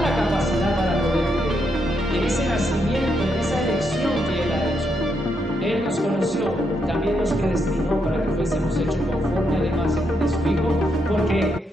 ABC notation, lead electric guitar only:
X:1
M:4/4
L:1/8
Q:1/4=124
K:Eb
V:1 name="Lead electric guitar"
d6 c2 | B c2 z B d3 | e d4 z3 | z8 |
z8 | z8 |]